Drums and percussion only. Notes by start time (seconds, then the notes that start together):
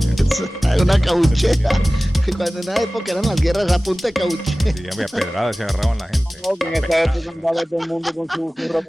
0.01 shaker
0.18 closed hi-hat, shaker
0.31 cross-stick, closed hi-hat, high conga, shaker
0.62 shaker
0.79 kick, closed hi-hat, high conga, low conga, shaker
0.92 kick, closed hi-hat, shaker
1.09 closed hi-hat
1.23 kick, high conga, low conga, shaker
1.40 closed hi-hat, shaker
1.53 closed hi-hat, shaker
1.70 cross-stick, closed hi-hat, high conga
1.85 kick, low conga, shaker
2.01 closed hi-hat, shaker
2.15 kick, closed hi-hat, shaker
2.31 closed hi-hat, high conga
2.46 shaker
2.62 closed hi-hat, shaker
2.76 cross-stick, closed hi-hat, high conga, shaker
3.08 shaker
3.23 closed hi-hat, high conga, low conga, shaker
3.37 kick, closed hi-hat, shaker
3.55 closed hi-hat
3.68 kick, high conga, shaker
3.85 closed hi-hat, shaker
3.99 closed hi-hat, shaker
4.16 cross-stick, closed hi-hat, high conga
4.30 shaker
4.46 closed hi-hat, low conga, shaker
4.60 kick, closed hi-hat, shaker
4.77 closed hi-hat
4.91 shaker
5.08 closed hi-hat, shaker
5.21 cross-stick, closed hi-hat, shaker
5.53 shaker
5.69 kick, closed hi-hat, shaker
5.83 kick, closed hi-hat, shaker
6.00 closed hi-hat
6.13 kick, shaker
6.30 closed hi-hat, shaker
6.44 closed hi-hat, shaker
6.61 cross-stick, closed hi-hat
6.74 kick, shaker
6.91 closed hi-hat, shaker
7.05 kick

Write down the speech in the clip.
ya. Una cauchera. Cuando en esa época eran las guerras a punta de cauche. Sí, había pedradas, se agarraban la gente. No, que en esa época andaba todo el mundo con su, su